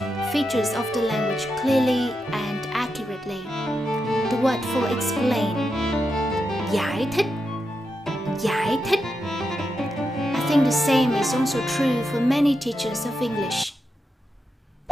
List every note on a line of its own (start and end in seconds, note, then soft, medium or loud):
0.00 0.45 G2 medium
0.00 0.16 G4 soft
0.00 0.53 B4 medium
0.16 0.35 G4 soft
0.16 0.26 G5 medium
0.27 0.30 F#5 medium
0.35 0.53 G4 soft
0.35 0.75 E5 medium
0.54 1.01 A2 medium
0.54 0.71 G4 soft
0.54 1.66 A4 medium
0.71 0.90 G4 soft
0.71 0.94 D5 medium
0.90 1.09 G4 soft
0.90 1.11 C#5 medium
1.10 1.58 D3 medium
1.10 1.29 F#4 medium
1.10 1.31 E5 medium
1.29 1.48 F#4 soft
1.29 1.51 D5 medium
1.48 1.67 F#4 soft
1.48 1.67 A5 medium
1.67 2.18 A2 medium
1.67 2.26 E4 soft
1.67 1.87 G4 soft
1.67 1.86 A5 medium
1.87 2.07 G4 soft
1.87 1.91 G5 medium
1.98 2.09 F#5 medium
2.07 2.27 G4 soft
2.07 2.25 E5 medium
2.25 2.77 D3 medium
2.25 3.15 F#4 soft
2.25 2.47 F#4 soft
2.25 2.85 D5 soft
2.48 2.67 F#4 soft
2.67 2.87 F#4 soft
2.88 3.37 D3 soft
2.88 3.07 F#4 soft
3.08 3.27 F#4 soft
3.28 3.46 F#4 soft
3.47 4.07 D3 soft
3.47 4.57 A3 medium
3.47 3.68 E4 medium
3.47 3.68 F5 soft
3.66 3.85 D4 soft
3.66 3.87 A5 soft
3.85 3.94 A4 medium
3.85 4.04 D6 soft
4.05 4.64 A#2 soft
4.05 4.27 A4 medium
4.05 4.24 D5 soft
4.23 4.43 G4 medium
4.23 4.45 F5 soft
4.43 4.61 F4 medium
4.43 4.61 A#5 soft
4.62 5.17 G2 soft
4.62 5.17 A#3 medium
4.62 4.83 E4 medium
4.62 4.82 A#5 soft
4.80 4.93 G4 medium
4.80 5.00 E6 soft
4.91 4.98 F4 medium
4.99 5.18 E4 medium
4.99 5.17 G6 soft
5.16 5.73 A2 medium
5.16 5.73 A3 medium
5.16 5.34 C#4 medium
5.16 5.38 G5 soft
5.35 5.43 D4 medium
5.35 5.56 A5 soft
5.55 5.72 C#4 medium
5.55 5.73 C#6 soft
5.73 6.27 D2 medium
5.73 6.33 A3 medium
5.73 5.94 E4 medium
5.73 6.32 F5 soft
5.93 6.11 D4 medium
6.12 6.30 A4 medium
6.30 6.90 G2 soft
6.30 6.89 F3 soft
6.30 6.39 A4 medium
6.30 6.89 A#5 soft
6.50 6.61 G4 soft
6.60 6.71 E4 soft
6.69 6.90 D4 soft
6.88 7.87 A2 soft
6.88 7.77 E3 soft
6.88 7.47 C#4 soft
6.88 7.43 A5 soft
7.46 7.54 C#6 soft
7.66 7.86 A5 soft
7.87 8.05 G5 soft
8.06 8.14 D3 soft
8.06 8.66 G3 medium
8.06 8.14 E4 medium
8.06 8.25 A5 soft
8.26 8.34 D3 soft
8.26 8.34 D4 soft
8.26 8.45 A5 soft
8.45 8.53 D3 soft
8.45 8.64 A4 medium
8.45 8.64 A5 soft
8.65 8.72 A#2 soft
8.65 10.93 F3 soft
8.65 8.72 A4 medium
8.65 8.82 A#5 soft
8.83 8.91 A#2 soft
8.83 9.02 G4 soft
8.83 9.01 A#5 soft
9.02 9.10 A#2 soft
9.02 9.11 F4 soft
9.02 9.20 A#5 soft
9.20 9.29 G2 soft
9.20 9.42 E4 medium
9.20 9.39 A#5 soft
9.40 9.48 G2 soft
9.40 9.50 G4 medium
9.40 9.59 A#5 soft
9.50 9.54 F4 medium
9.59 9.67 G2 soft
9.59 9.66 E4 medium
9.59 9.77 A#5 soft
9.77 9.86 A2 soft
9.77 9.86 C#4 medium
9.77 9.95 G5 soft
9.95 10.04 A2 soft
9.95 10.04 D4 medium
9.95 10.14 G5 soft
10.15 10.23 A2 soft
10.15 10.35 C#4 medium
10.15 10.33 G5 soft
10.33 10.88 D3 medium
10.33 10.54 E4 medium
10.33 10.87 F5 medium
10.52 10.73 D4 medium
10.71 10.90 A4 medium
10.90 11.53 C#3 medium
10.90 11.50 E3 medium
10.90 10.98 A4 medium
10.90 11.52 G5 medium
11.10 11.23 G4 medium
11.22 11.30 F4 medium
11.31 11.39 E4 medium
11.50 12.52 D3 soft
11.50 12.40 F3 soft
11.50 12.10 F4 medium
11.50 12.52 F5 soft
12.72 13.32 D3 soft
12.72 12.93 F3 soft
12.72 13.26 A4 soft
12.72 12.94 E5 medium
12.91 13.12 A3 soft
12.91 13.11 D5 soft
13.11 13.30 D4 soft
13.11 13.19 A5 medium
13.29 13.63 A#2 soft
13.29 13.51 D3 soft
13.29 13.63 A#4 soft
13.29 13.51 A5 medium
13.49 13.63 F3 soft
13.49 13.63 G5 soft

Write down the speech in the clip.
features of the language clearly and accurately. The word for explain giải thích giải thích I think the same is also true for many teachers of English.